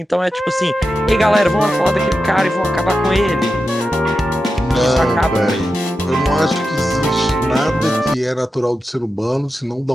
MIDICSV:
0, 0, Header, 1, 7, 480
1, 0, Start_track
1, 0, Key_signature, -1, "minor"
1, 0, Tempo, 518135
1, 762, Time_signature, 4, 2, 24, 8
1, 7540, End_track
2, 0, Start_track
2, 0, Title_t, "Flugelhorn"
2, 0, Program_c, 0, 56
2, 297, Note_on_c, 0, 72, 86
2, 765, Note_on_c, 0, 69, 88
2, 779, Note_off_c, 0, 72, 0
2, 1009, Note_on_c, 0, 72, 95
2, 1023, Note_off_c, 0, 69, 0
2, 1474, Note_on_c, 0, 74, 92
2, 1488, Note_off_c, 0, 72, 0
2, 1596, Note_on_c, 0, 72, 103
2, 1610, Note_off_c, 0, 74, 0
2, 2175, Note_off_c, 0, 72, 0
2, 2180, Note_on_c, 0, 72, 93
2, 2668, Note_on_c, 0, 68, 82
2, 2682, Note_off_c, 0, 72, 0
2, 2920, Note_on_c, 0, 72, 94
2, 2934, Note_off_c, 0, 68, 0
2, 3401, Note_off_c, 0, 72, 0
2, 3412, Note_on_c, 0, 73, 79
2, 3528, Note_on_c, 0, 70, 84
2, 3542, Note_off_c, 0, 73, 0
2, 4365, Note_off_c, 0, 70, 0
2, 6049, Note_on_c, 0, 72, 92
2, 6539, Note_on_c, 0, 69, 90
2, 6553, Note_off_c, 0, 72, 0
2, 7012, Note_on_c, 0, 72, 87
2, 7026, Note_off_c, 0, 69, 0
2, 7256, Note_on_c, 0, 74, 105
2, 7270, Note_off_c, 0, 72, 0
2, 7540, Note_off_c, 0, 74, 0
2, 7540, End_track
3, 0, Start_track
3, 0, Title_t, "Clean electric guitar"
3, 0, Program_c, 1, 27
3, 756, Note_on_c, 1, 65, 77
3, 760, Note_on_c, 1, 69, 75
3, 767, Note_on_c, 1, 72, 77
3, 770, Note_on_c, 1, 76, 88
3, 951, Note_off_c, 1, 65, 0
3, 953, Note_off_c, 1, 69, 0
3, 957, Note_off_c, 1, 72, 0
3, 958, Note_off_c, 1, 76, 0
3, 1003, Note_on_c, 1, 65, 61
3, 1007, Note_on_c, 1, 69, 57
3, 1014, Note_on_c, 1, 72, 62
3, 1016, Note_on_c, 1, 76, 58
3, 1114, Note_off_c, 1, 76, 0
3, 1115, Note_off_c, 1, 72, 0
3, 1117, Note_off_c, 1, 69, 0
3, 1118, Note_on_c, 1, 77, 54
3, 1120, Note_off_c, 1, 65, 0
3, 1126, Note_on_c, 1, 72, 53
3, 1128, Note_on_c, 1, 69, 47
3, 1131, Note_on_c, 1, 65, 49
3, 1232, Note_off_c, 1, 65, 0
3, 1236, Note_off_c, 1, 69, 0
3, 1238, Note_off_c, 1, 72, 0
3, 1250, Note_off_c, 1, 77, 0
3, 1836, Note_on_c, 1, 76, 76
3, 1842, Note_on_c, 1, 72, 69
3, 1847, Note_on_c, 1, 69, 69
3, 1850, Note_on_c, 1, 65, 67
3, 1945, Note_off_c, 1, 65, 0
3, 1947, Note_off_c, 1, 69, 0
3, 1948, Note_off_c, 1, 72, 0
3, 1952, Note_off_c, 1, 76, 0
3, 2670, Note_on_c, 1, 58, 74
3, 2676, Note_on_c, 1, 65, 81
3, 2680, Note_on_c, 1, 68, 79
3, 2685, Note_on_c, 1, 73, 85
3, 2868, Note_off_c, 1, 58, 0
3, 2871, Note_off_c, 1, 65, 0
3, 2873, Note_off_c, 1, 68, 0
3, 2875, Note_off_c, 1, 73, 0
3, 2909, Note_on_c, 1, 58, 64
3, 2918, Note_on_c, 1, 65, 65
3, 2921, Note_on_c, 1, 68, 73
3, 2928, Note_on_c, 1, 73, 75
3, 3027, Note_off_c, 1, 68, 0
3, 3030, Note_off_c, 1, 73, 0
3, 3031, Note_off_c, 1, 65, 0
3, 3034, Note_on_c, 1, 75, 59
3, 3038, Note_off_c, 1, 58, 0
3, 3038, Note_on_c, 1, 68, 52
3, 3042, Note_on_c, 1, 65, 56
3, 3049, Note_on_c, 1, 58, 49
3, 3144, Note_off_c, 1, 58, 0
3, 3145, Note_off_c, 1, 65, 0
3, 3149, Note_off_c, 1, 68, 0
3, 3158, Note_off_c, 1, 75, 0
3, 3753, Note_on_c, 1, 73, 74
3, 3758, Note_on_c, 1, 67, 76
3, 3762, Note_on_c, 1, 65, 70
3, 3765, Note_on_c, 1, 58, 62
3, 3864, Note_off_c, 1, 58, 0
3, 3866, Note_off_c, 1, 65, 0
3, 3869, Note_off_c, 1, 67, 0
3, 3874, Note_off_c, 1, 73, 0
3, 4590, Note_on_c, 1, 57, 78
3, 4595, Note_on_c, 1, 64, 80
3, 4602, Note_on_c, 1, 67, 80
3, 4608, Note_on_c, 1, 72, 94
3, 4788, Note_off_c, 1, 57, 0
3, 4790, Note_off_c, 1, 64, 0
3, 4794, Note_off_c, 1, 67, 0
3, 4797, Note_off_c, 1, 72, 0
3, 4830, Note_on_c, 1, 57, 64
3, 4838, Note_on_c, 1, 64, 66
3, 4840, Note_on_c, 1, 67, 75
3, 4844, Note_on_c, 1, 72, 67
3, 4943, Note_off_c, 1, 67, 0
3, 4943, Note_off_c, 1, 72, 0
3, 4947, Note_off_c, 1, 64, 0
3, 4947, Note_on_c, 1, 74, 61
3, 4952, Note_off_c, 1, 57, 0
3, 4954, Note_on_c, 1, 67, 63
3, 4959, Note_on_c, 1, 64, 53
3, 4963, Note_on_c, 1, 57, 53
3, 5063, Note_off_c, 1, 57, 0
3, 5065, Note_off_c, 1, 64, 0
3, 5068, Note_off_c, 1, 67, 0
3, 5081, Note_off_c, 1, 74, 0
3, 5668, Note_on_c, 1, 72, 72
3, 5676, Note_on_c, 1, 67, 77
3, 5682, Note_on_c, 1, 57, 62
3, 5682, Note_on_c, 1, 64, 67
3, 5783, Note_off_c, 1, 57, 0
3, 5787, Note_off_c, 1, 64, 0
3, 5790, Note_off_c, 1, 67, 0
3, 5795, Note_off_c, 1, 72, 0
3, 6517, Note_on_c, 1, 57, 82
3, 6523, Note_on_c, 1, 63, 71
3, 6531, Note_on_c, 1, 67, 87
3, 6532, Note_on_c, 1, 72, 81
3, 6711, Note_off_c, 1, 57, 0
3, 6714, Note_off_c, 1, 63, 0
3, 6718, Note_off_c, 1, 67, 0
3, 6719, Note_off_c, 1, 72, 0
3, 6752, Note_on_c, 1, 57, 70
3, 6758, Note_on_c, 1, 63, 70
3, 6762, Note_on_c, 1, 67, 73
3, 6767, Note_on_c, 1, 72, 71
3, 6872, Note_off_c, 1, 67, 0
3, 6872, Note_off_c, 1, 72, 0
3, 6874, Note_off_c, 1, 63, 0
3, 6876, Note_on_c, 1, 75, 58
3, 6882, Note_off_c, 1, 57, 0
3, 6883, Note_on_c, 1, 67, 63
3, 6885, Note_on_c, 1, 63, 49
3, 6893, Note_on_c, 1, 57, 46
3, 6988, Note_off_c, 1, 57, 0
3, 6990, Note_off_c, 1, 63, 0
3, 6993, Note_off_c, 1, 67, 0
3, 7005, Note_off_c, 1, 75, 0
3, 7540, End_track
4, 0, Start_track
4, 0, Title_t, "Tine electric piano"
4, 0, Program_c, 2, 4
4, 759, Note_on_c, 2, 64, 66
4, 764, Note_on_c, 2, 65, 58
4, 769, Note_on_c, 2, 69, 62
4, 769, Note_on_c, 2, 72, 73
4, 952, Control_c, 2, 64, 127
4, 1627, Note_off_c, 2, 64, 0
4, 1629, Note_off_c, 2, 65, 0
4, 1631, Note_off_c, 2, 69, 0
4, 1632, Note_off_c, 2, 72, 0
4, 1964, Note_on_c, 2, 64, 69
4, 1966, Note_on_c, 2, 65, 67
4, 1971, Note_on_c, 2, 69, 64
4, 1974, Note_on_c, 2, 74, 74
4, 2396, Note_off_c, 2, 64, 0
4, 2397, Note_off_c, 2, 65, 0
4, 2400, Note_off_c, 2, 69, 0
4, 2401, Note_off_c, 2, 74, 0
4, 2436, Note_on_c, 2, 64, 59
4, 2439, Note_on_c, 2, 65, 56
4, 2443, Note_on_c, 2, 69, 55
4, 2451, Note_on_c, 2, 74, 62
4, 2656, Note_off_c, 2, 64, 0
4, 2657, Note_off_c, 2, 65, 0
4, 2659, Note_off_c, 2, 69, 0
4, 2663, Note_off_c, 2, 74, 0
4, 2679, Note_on_c, 2, 61, 67
4, 2681, Note_on_c, 2, 65, 63
4, 2684, Note_on_c, 2, 68, 62
4, 2689, Note_on_c, 2, 72, 75
4, 2694, Control_c, 2, 64, 0
4, 2833, Control_c, 2, 64, 127
4, 3546, Note_off_c, 2, 61, 0
4, 3547, Note_off_c, 2, 65, 0
4, 3549, Note_off_c, 2, 68, 0
4, 3551, Note_off_c, 2, 72, 0
4, 3632, Note_on_c, 2, 61, 74
4, 3639, Note_on_c, 2, 65, 65
4, 3639, Note_on_c, 2, 67, 66
4, 3645, Note_on_c, 2, 70, 80
4, 3651, Control_c, 2, 64, 0
4, 3806, Control_c, 2, 64, 127
4, 3853, Note_off_c, 2, 61, 0
4, 3857, Note_off_c, 2, 65, 0
4, 3857, Note_off_c, 2, 67, 0
4, 3860, Note_off_c, 2, 70, 0
4, 3870, Note_on_c, 2, 61, 70
4, 3874, Note_on_c, 2, 65, 61
4, 3877, Note_on_c, 2, 67, 64
4, 3881, Note_on_c, 2, 81, 76
4, 4308, Note_off_c, 2, 61, 0
4, 4311, Note_off_c, 2, 65, 0
4, 4312, Note_off_c, 2, 67, 0
4, 4314, Note_off_c, 2, 81, 0
4, 4351, Note_on_c, 2, 61, 75
4, 4351, Note_on_c, 2, 65, 70
4, 4359, Note_on_c, 2, 70, 82
4, 4360, Note_on_c, 2, 67, 67
4, 4573, Note_off_c, 2, 61, 0
4, 4573, Note_off_c, 2, 65, 0
4, 4577, Note_off_c, 2, 67, 0
4, 4577, Note_off_c, 2, 70, 0
4, 4595, Note_on_c, 2, 60, 87
4, 4596, Note_on_c, 2, 64, 77
4, 4599, Note_on_c, 2, 67, 77
4, 4605, Note_on_c, 2, 69, 91
4, 4615, Control_c, 2, 64, 0
4, 4792, Control_c, 2, 64, 127
4, 5464, Note_off_c, 2, 60, 0
4, 5465, Note_off_c, 2, 64, 0
4, 5466, Note_off_c, 2, 67, 0
4, 5469, Note_off_c, 2, 69, 0
4, 5796, Note_on_c, 2, 60, 89
4, 5800, Note_on_c, 2, 64, 76
4, 5805, Note_on_c, 2, 67, 80
4, 5806, Note_on_c, 2, 72, 86
4, 6232, Note_off_c, 2, 60, 0
4, 6234, Note_off_c, 2, 64, 0
4, 6236, Note_off_c, 2, 67, 0
4, 6237, Note_off_c, 2, 72, 0
4, 6273, Note_on_c, 2, 60, 58
4, 6279, Note_on_c, 2, 64, 58
4, 6280, Note_on_c, 2, 67, 57
4, 6285, Note_on_c, 2, 69, 65
4, 6494, Note_off_c, 2, 60, 0
4, 6497, Note_off_c, 2, 64, 0
4, 6497, Note_off_c, 2, 67, 0
4, 6500, Note_off_c, 2, 69, 0
4, 6508, Note_on_c, 2, 60, 70
4, 6512, Note_on_c, 2, 63, 65
4, 6519, Note_on_c, 2, 67, 59
4, 6521, Note_on_c, 2, 69, 77
4, 6531, Control_c, 2, 64, 0
4, 6713, Control_c, 2, 64, 127
4, 7381, Note_off_c, 2, 60, 0
4, 7383, Note_off_c, 2, 63, 0
4, 7386, Note_off_c, 2, 67, 0
4, 7387, Note_off_c, 2, 69, 0
4, 7477, Note_on_c, 2, 60, 73
4, 7481, Note_on_c, 2, 64, 65
4, 7482, Note_on_c, 2, 66, 59
4, 7491, Note_on_c, 2, 69, 72
4, 7495, Control_c, 2, 64, 0
4, 7540, Note_off_c, 2, 60, 0
4, 7540, Note_off_c, 2, 64, 0
4, 7540, Note_off_c, 2, 66, 0
4, 7540, Note_off_c, 2, 69, 0
4, 7540, End_track
5, 0, Start_track
5, 0, Title_t, "Fretless electric bass"
5, 0, Program_c, 3, 35
5, 762, Note_on_c, 3, 38, 82
5, 1038, Note_off_c, 3, 38, 0
5, 1110, Note_on_c, 3, 40, 81
5, 1207, Note_off_c, 3, 40, 0
5, 1356, Note_on_c, 3, 38, 82
5, 1451, Note_off_c, 3, 38, 0
5, 1476, Note_on_c, 3, 50, 89
5, 1662, Note_off_c, 3, 50, 0
5, 1720, Note_on_c, 3, 38, 94
5, 1904, Note_off_c, 3, 38, 0
5, 1958, Note_on_c, 3, 40, 85
5, 2143, Note_off_c, 3, 40, 0
5, 2193, Note_on_c, 3, 50, 92
5, 2288, Note_off_c, 3, 50, 0
5, 2440, Note_on_c, 3, 38, 83
5, 2532, Note_off_c, 3, 38, 0
5, 2557, Note_on_c, 3, 33, 82
5, 2672, Note_off_c, 3, 33, 0
5, 2672, Note_on_c, 3, 34, 96
5, 2952, Note_off_c, 3, 34, 0
5, 3034, Note_on_c, 3, 37, 83
5, 3129, Note_off_c, 3, 37, 0
5, 3275, Note_on_c, 3, 34, 88
5, 3370, Note_off_c, 3, 34, 0
5, 3393, Note_on_c, 3, 46, 92
5, 3580, Note_off_c, 3, 46, 0
5, 3628, Note_on_c, 3, 39, 94
5, 3817, Note_off_c, 3, 39, 0
5, 3876, Note_on_c, 3, 39, 89
5, 4062, Note_off_c, 3, 39, 0
5, 4359, Note_on_c, 3, 37, 83
5, 4544, Note_off_c, 3, 37, 0
5, 4598, Note_on_c, 3, 41, 94
5, 4875, Note_off_c, 3, 41, 0
5, 4956, Note_on_c, 3, 43, 78
5, 5050, Note_off_c, 3, 43, 0
5, 5186, Note_on_c, 3, 41, 87
5, 5284, Note_off_c, 3, 41, 0
5, 5307, Note_on_c, 3, 53, 90
5, 5496, Note_off_c, 3, 53, 0
5, 5547, Note_on_c, 3, 41, 90
5, 5737, Note_off_c, 3, 41, 0
5, 5794, Note_on_c, 3, 43, 86
5, 5981, Note_off_c, 3, 43, 0
5, 6033, Note_on_c, 3, 53, 85
5, 6128, Note_off_c, 3, 53, 0
5, 6282, Note_on_c, 3, 41, 85
5, 6374, Note_off_c, 3, 41, 0
5, 6401, Note_on_c, 3, 32, 85
5, 6517, Note_off_c, 3, 32, 0
5, 6517, Note_on_c, 3, 33, 83
5, 6794, Note_off_c, 3, 33, 0
5, 6875, Note_on_c, 3, 36, 80
5, 6969, Note_off_c, 3, 36, 0
5, 7114, Note_on_c, 3, 33, 89
5, 7208, Note_off_c, 3, 33, 0
5, 7229, Note_on_c, 3, 45, 93
5, 7417, Note_off_c, 3, 45, 0
5, 7463, Note_on_c, 3, 38, 110
5, 7540, Note_off_c, 3, 38, 0
5, 7540, End_track
6, 0, Start_track
6, 0, Title_t, "Muted clean electric guitar strokes"
6, 1244, Note_on_c, 9, 29, 31
6, 1336, Note_off_c, 9, 29, 0
6, 1356, Note_on_c, 9, 29, 38
6, 1449, Note_off_c, 9, 29, 0
6, 1599, Note_on_c, 9, 29, 44
6, 1692, Note_off_c, 9, 29, 0
6, 1715, Note_on_c, 9, 29, 42
6, 1807, Note_off_c, 9, 29, 0
6, 1956, Note_on_c, 9, 29, 39
6, 2049, Note_off_c, 9, 29, 0
6, 2076, Note_on_c, 9, 29, 40
6, 2169, Note_off_c, 9, 29, 0
6, 2193, Note_on_c, 9, 29, 31
6, 2286, Note_off_c, 9, 29, 0
6, 2315, Note_on_c, 9, 29, 39
6, 2407, Note_off_c, 9, 29, 0
6, 2551, Note_on_c, 9, 29, 35
6, 2643, Note_off_c, 9, 29, 0
6, 3155, Note_on_c, 9, 29, 34
6, 3248, Note_off_c, 9, 29, 0
6, 3280, Note_on_c, 9, 29, 37
6, 3373, Note_off_c, 9, 29, 0
6, 3516, Note_on_c, 9, 29, 41
6, 3608, Note_off_c, 9, 29, 0
6, 3634, Note_on_c, 9, 29, 45
6, 3727, Note_off_c, 9, 29, 0
6, 3875, Note_on_c, 9, 29, 35
6, 3968, Note_off_c, 9, 29, 0
6, 3993, Note_on_c, 9, 29, 40
6, 4085, Note_off_c, 9, 29, 0
6, 4112, Note_on_c, 9, 29, 30
6, 4205, Note_off_c, 9, 29, 0
6, 4230, Note_on_c, 9, 29, 49
6, 4322, Note_off_c, 9, 29, 0
6, 4475, Note_on_c, 9, 29, 43
6, 4567, Note_off_c, 9, 29, 0
6, 5074, Note_on_c, 9, 29, 43
6, 5167, Note_off_c, 9, 29, 0
6, 5193, Note_on_c, 9, 29, 42
6, 5285, Note_off_c, 9, 29, 0
6, 5431, Note_on_c, 9, 29, 47
6, 5524, Note_off_c, 9, 29, 0
6, 5553, Note_on_c, 9, 29, 38
6, 5645, Note_off_c, 9, 29, 0
6, 5794, Note_on_c, 9, 29, 37
6, 5887, Note_off_c, 9, 29, 0
6, 5914, Note_on_c, 9, 29, 40
6, 6007, Note_off_c, 9, 29, 0
6, 6034, Note_on_c, 9, 29, 34
6, 6127, Note_off_c, 9, 29, 0
6, 6159, Note_on_c, 9, 29, 48
6, 6252, Note_off_c, 9, 29, 0
6, 6401, Note_on_c, 9, 29, 46
6, 6494, Note_off_c, 9, 29, 0
6, 6999, Note_on_c, 9, 29, 41
6, 7092, Note_off_c, 9, 29, 0
6, 7114, Note_on_c, 9, 29, 39
6, 7206, Note_off_c, 9, 29, 0
6, 7352, Note_on_c, 9, 29, 42
6, 7444, Note_off_c, 9, 29, 0
6, 7466, Note_on_c, 9, 29, 32
6, 7540, Note_off_c, 9, 29, 0
6, 7540, End_track
7, 0, Start_track
7, 0, Title_t, "Drums"
7, 764, Note_on_c, 9, 36, 90
7, 767, Note_on_c, 9, 42, 80
7, 857, Note_off_c, 9, 36, 0
7, 860, Note_off_c, 9, 42, 0
7, 884, Note_on_c, 9, 42, 34
7, 977, Note_off_c, 9, 42, 0
7, 1005, Note_on_c, 9, 36, 79
7, 1007, Note_on_c, 9, 42, 65
7, 1098, Note_off_c, 9, 36, 0
7, 1100, Note_off_c, 9, 42, 0
7, 1125, Note_on_c, 9, 42, 50
7, 1217, Note_off_c, 9, 42, 0
7, 1251, Note_on_c, 9, 38, 96
7, 1344, Note_off_c, 9, 38, 0
7, 1368, Note_on_c, 9, 42, 34
7, 1461, Note_off_c, 9, 42, 0
7, 1491, Note_on_c, 9, 46, 70
7, 1583, Note_off_c, 9, 46, 0
7, 1610, Note_on_c, 9, 42, 43
7, 1703, Note_off_c, 9, 42, 0
7, 1724, Note_on_c, 9, 42, 75
7, 1817, Note_off_c, 9, 42, 0
7, 1844, Note_on_c, 9, 42, 30
7, 1845, Note_on_c, 9, 38, 31
7, 1936, Note_off_c, 9, 42, 0
7, 1938, Note_off_c, 9, 38, 0
7, 1963, Note_on_c, 9, 36, 83
7, 1966, Note_on_c, 9, 42, 49
7, 2056, Note_off_c, 9, 36, 0
7, 2059, Note_off_c, 9, 42, 0
7, 2084, Note_on_c, 9, 42, 47
7, 2177, Note_off_c, 9, 42, 0
7, 2208, Note_on_c, 9, 38, 118
7, 2301, Note_off_c, 9, 38, 0
7, 2450, Note_on_c, 9, 42, 57
7, 2542, Note_off_c, 9, 42, 0
7, 2572, Note_on_c, 9, 42, 48
7, 2664, Note_off_c, 9, 42, 0
7, 2684, Note_on_c, 9, 42, 86
7, 2777, Note_off_c, 9, 42, 0
7, 2813, Note_on_c, 9, 38, 34
7, 2905, Note_off_c, 9, 38, 0
7, 2925, Note_on_c, 9, 36, 79
7, 2926, Note_on_c, 9, 42, 60
7, 3017, Note_off_c, 9, 36, 0
7, 3019, Note_off_c, 9, 42, 0
7, 3041, Note_on_c, 9, 42, 47
7, 3134, Note_off_c, 9, 42, 0
7, 3167, Note_on_c, 9, 38, 93
7, 3259, Note_off_c, 9, 38, 0
7, 3403, Note_on_c, 9, 46, 70
7, 3496, Note_off_c, 9, 46, 0
7, 3527, Note_on_c, 9, 42, 43
7, 3620, Note_off_c, 9, 42, 0
7, 3637, Note_on_c, 9, 42, 70
7, 3730, Note_off_c, 9, 42, 0
7, 3763, Note_on_c, 9, 38, 33
7, 3856, Note_off_c, 9, 38, 0
7, 3882, Note_on_c, 9, 36, 85
7, 3886, Note_on_c, 9, 42, 49
7, 3975, Note_off_c, 9, 36, 0
7, 3979, Note_off_c, 9, 42, 0
7, 3999, Note_on_c, 9, 42, 49
7, 4092, Note_off_c, 9, 42, 0
7, 4121, Note_on_c, 9, 38, 115
7, 4213, Note_off_c, 9, 38, 0
7, 4242, Note_on_c, 9, 36, 82
7, 4335, Note_off_c, 9, 36, 0
7, 4360, Note_on_c, 9, 36, 92
7, 4364, Note_on_c, 9, 42, 56
7, 4453, Note_off_c, 9, 36, 0
7, 4456, Note_off_c, 9, 42, 0
7, 4478, Note_on_c, 9, 42, 45
7, 4571, Note_off_c, 9, 42, 0
7, 4599, Note_on_c, 9, 42, 82
7, 4600, Note_on_c, 9, 36, 96
7, 4692, Note_off_c, 9, 36, 0
7, 4692, Note_off_c, 9, 42, 0
7, 4717, Note_on_c, 9, 42, 33
7, 4810, Note_off_c, 9, 42, 0
7, 4842, Note_on_c, 9, 36, 75
7, 4843, Note_on_c, 9, 42, 64
7, 4935, Note_off_c, 9, 36, 0
7, 4935, Note_off_c, 9, 42, 0
7, 4956, Note_on_c, 9, 42, 49
7, 5049, Note_off_c, 9, 42, 0
7, 5081, Note_on_c, 9, 38, 98
7, 5173, Note_off_c, 9, 38, 0
7, 5205, Note_on_c, 9, 38, 33
7, 5298, Note_off_c, 9, 38, 0
7, 5321, Note_on_c, 9, 46, 74
7, 5414, Note_off_c, 9, 46, 0
7, 5441, Note_on_c, 9, 42, 43
7, 5534, Note_off_c, 9, 42, 0
7, 5553, Note_on_c, 9, 42, 73
7, 5646, Note_off_c, 9, 42, 0
7, 5677, Note_on_c, 9, 38, 34
7, 5769, Note_off_c, 9, 38, 0
7, 5797, Note_on_c, 9, 36, 85
7, 5798, Note_on_c, 9, 42, 47
7, 5890, Note_off_c, 9, 36, 0
7, 5891, Note_off_c, 9, 42, 0
7, 5911, Note_on_c, 9, 42, 52
7, 6004, Note_off_c, 9, 42, 0
7, 6032, Note_on_c, 9, 38, 116
7, 6125, Note_off_c, 9, 38, 0
7, 6153, Note_on_c, 9, 42, 34
7, 6245, Note_off_c, 9, 42, 0
7, 6276, Note_on_c, 9, 42, 60
7, 6369, Note_off_c, 9, 42, 0
7, 6392, Note_on_c, 9, 42, 44
7, 6485, Note_off_c, 9, 42, 0
7, 6512, Note_on_c, 9, 42, 87
7, 6604, Note_off_c, 9, 42, 0
7, 6633, Note_on_c, 9, 42, 32
7, 6638, Note_on_c, 9, 38, 35
7, 6726, Note_off_c, 9, 42, 0
7, 6731, Note_off_c, 9, 38, 0
7, 6753, Note_on_c, 9, 42, 68
7, 6756, Note_on_c, 9, 36, 80
7, 6846, Note_off_c, 9, 42, 0
7, 6849, Note_off_c, 9, 36, 0
7, 6871, Note_on_c, 9, 42, 49
7, 6964, Note_off_c, 9, 42, 0
7, 6998, Note_on_c, 9, 38, 98
7, 7090, Note_off_c, 9, 38, 0
7, 7237, Note_on_c, 9, 46, 74
7, 7329, Note_off_c, 9, 46, 0
7, 7359, Note_on_c, 9, 42, 45
7, 7452, Note_off_c, 9, 42, 0
7, 7476, Note_on_c, 9, 42, 76
7, 7540, Note_off_c, 9, 42, 0
7, 7540, End_track
0, 0, End_of_file